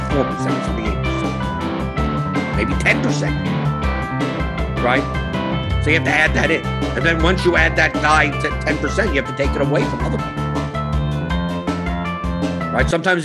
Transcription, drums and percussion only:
0.11 kick, closed hi-hat
0.31 closed hi-hat
0.49 snare, closed hi-hat
0.68 kick, closed hi-hat
0.86 kick, closed hi-hat
1.05 kick, snare, closed hi-hat
1.24 snare, closed hi-hat
1.42 kick, snare, closed hi-hat
1.61 closed hi-hat
1.80 closed hi-hat
1.98 kick, closed hi-hat
2.17 snare, closed hi-hat
2.35 snare, closed hi-hat
2.54 kick, closed hi-hat
2.72 kick, snare, closed hi-hat
2.91 closed hi-hat
3.09 snare, closed hi-hat
3.28 kick, closed hi-hat
3.46 closed hi-hat
3.65 closed hi-hat
3.83 kick, closed hi-hat
4.02 closed hi-hat
4.20 snare, closed hi-hat
4.40 kick, closed hi-hat
4.59 kick, closed hi-hat
4.77 kick, closed hi-hat
4.95 snare, closed hi-hat
5.14 kick, snare, closed hi-hat
5.33 closed hi-hat
5.52 high tom
5.63 floor tom
5.70 kick, closed hi-hat
5.89 closed hi-hat
6.08 snare, closed hi-hat
6.26 kick, closed hi-hat
6.45 closed hi-hat
6.64 snare, closed hi-hat
6.82 snare, closed hi-hat
7.01 closed hi-hat
7.19 kick, closed hi-hat
7.39 closed hi-hat
7.57 kick, closed hi-hat
7.76 closed hi-hat
7.94 snare, closed hi-hat
8.13 kick, closed hi-hat
8.32 closed hi-hat
8.51 kick, closed hi-hat
8.69 snare, closed hi-hat
8.88 closed hi-hat
9.07 kick, closed hi-hat
9.26 closed hi-hat
9.44 kick, closed hi-hat
9.63 closed hi-hat
9.81 snare, closed hi-hat
10.00 kick, closed hi-hat
10.19 snare, closed hi-hat
10.37 snare, closed hi-hat
10.55 snare, closed hi-hat
10.74 closed hi-hat
10.93 kick, closed hi-hat
11.11 closed hi-hat
11.30 kick, closed hi-hat
11.49 snare, closed hi-hat
11.67 snare, closed hi-hat
11.86 kick, closed hi-hat
12.05 closed hi-hat
12.24 kick, closed hi-hat
12.42 snare, closed hi-hat
12.61 closed hi-hat
12.79 kick, closed hi-hat

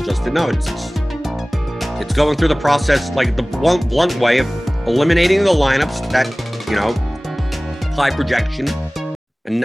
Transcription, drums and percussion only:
0.10 kick, closed hi-hat
0.39 closed hi-hat
0.53 kick
0.67 snare, clap, closed hi-hat
0.96 kick, closed hi-hat
1.25 closed hi-hat
1.53 kick, closed hi-hat
1.81 snare, clap, closed hi-hat
2.10 kick, open hi-hat
2.39 kick, closed hi-hat
2.67 closed hi-hat
2.81 kick
2.95 snare, clap, closed hi-hat
3.25 kick, closed hi-hat
3.53 closed hi-hat
3.82 kick, closed hi-hat
4.10 snare, clap, closed hi-hat
4.38 open hi-hat
4.67 kick, closed hi-hat
4.96 closed hi-hat
5.10 kick
5.24 snare, clap, closed hi-hat
5.53 kick, closed hi-hat
5.82 snare, closed hi-hat
5.89 snare
5.96 snare
6.03 snare
6.10 snare, closed hi-hat
6.17 snare
6.24 snare
6.32 snare
6.39 snare, closed hi-hat
6.46 snare
6.53 snare
6.60 snare
6.67 snare, closed hi-hat
6.74 snare
6.82 snare
6.89 snare
6.96 kick, closed hi-hat
7.25 closed hi-hat
7.38 kick
7.52 snare, clap, closed hi-hat
7.82 kick, closed hi-hat
8.10 closed hi-hat
8.39 kick, closed hi-hat
8.67 snare, clap, closed hi-hat
8.96 closed hi-hat

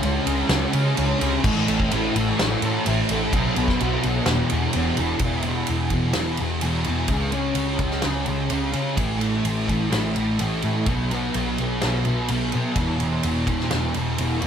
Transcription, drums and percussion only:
0.03 ride
0.27 ride
0.49 snare, ride
0.73 ride
0.97 ride
1.21 ride
1.44 kick, crash
1.68 ride
1.80 kick
1.91 ride
2.16 ride
2.39 snare, ride
2.62 ride
2.86 ride
3.09 ride
3.33 kick, ride
3.56 ride
3.68 kick, snare
3.80 ride
4.03 ride
4.26 snare, ride
4.50 ride
4.73 ride
4.97 ride
5.19 kick, ride
5.42 ride
5.67 ride
5.90 kick, ride
6.13 snare, ride
6.37 ride
6.61 ride
6.84 ride
7.08 kick, ride
7.32 ride
7.55 ride
7.79 kick, ride
7.91 snare
8.02 snare, ride
8.26 ride
8.50 ride
8.73 ride
8.97 kick, ride
9.21 ride
9.45 ride
9.68 kick, ride
9.92 snare, ride
10.16 ride
10.39 ride
10.62 ride
10.86 kick, ride
11.11 ride
11.34 ride
11.58 ride
11.82 snare, ride
12.05 ride
12.28 ride
12.52 ride
12.76 kick, ride
13.00 ride
13.23 ride
13.47 kick, ride
13.60 snare
13.71 snare, ride
13.94 ride
14.18 ride
14.42 ride

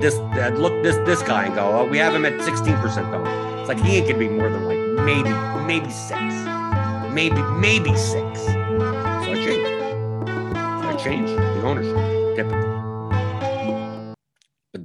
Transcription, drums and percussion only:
0.32 tabla na, tabla ge
0.90 tabla na, tabla ge
1.49 tabla te
1.79 tabla te
2.08 tabla na
2.67 tabla na, tabla ge
3.25 tabla na
3.82 tabla tin, tabla ge
4.40 tabla na, tabla ge
4.98 tabla na, tabla ge
5.26 tabla te
5.55 tabla te
5.83 tabla te
6.13 tabla na
6.72 tabla na, tabla ge
7.02 tabla te
7.31 tabla na, tabla ge
7.59 tabla ge
7.88 tabla tin, tabla ge
8.47 tabla na, tabla ge
8.76 tabla ge
9.05 tabla na, tabla ge
9.63 tabla na
10.22 tabla te
10.37 tabla te
10.52 tabla ke
10.66 tabla te
10.80 tabla te
10.94 tabla te
11.09 tabla ke
11.23 tabla te
11.38 tabla na, tabla ge
11.67 tabla ge
11.96 tabla tin, tabla ge
12.53 tabla na, tabla ge
13.11 tabla na, tabla ge
13.69 tabla te
13.97 tabla te

